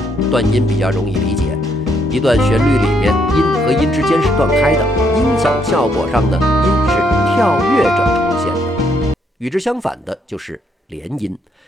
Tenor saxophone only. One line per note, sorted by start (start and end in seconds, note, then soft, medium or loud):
2.38 2.61 C4 medium
2.60 2.86 F4 medium
2.84 3.07 G#4 loud
3.07 3.33 F#4 medium
3.31 3.57 G4 medium
3.56 3.82 A#3 medium
3.80 4.02 D#4 medium
4.02 4.29 G4 medium
4.27 4.50 F4 medium
4.52 4.78 D4 medium
4.76 4.98 C4 medium
4.99 5.25 A3 medium
5.24 5.44 A#3 medium
5.44 5.58 D3 medium
6.41 6.84 D#4 medium
6.88 7.63 F4 medium
7.61 7.83 G4 medium
7.84 8.33 F4 medium
8.32 8.54 D#4 medium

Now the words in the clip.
断音比较容易理解，一段旋律里面音和音之间是断开的，音响效果上呢，音是跳跃着出现的。与之相反的就是连音，